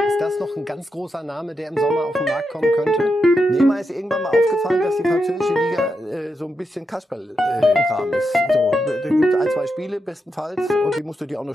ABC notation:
X:1
M:3/4
L:1/16
Q:"Swing" 1/4=164
K:Abmix
V:1 name="Hollow-body jazz guitar"
A8 z4 | z6 =A2 B2 d2 | =d2 _c2 B2 =A2 _A2 F2 | G2 D2 z4 d2 B2 |
=A2 G2 _A2 F2 G2 A2 | B2 d2 z8 | z8 g2 e2 | f2 A2 c2 f2 e2 d2 |
c2 E2 G2 c4- c z | z6 G2 A2 B2 |]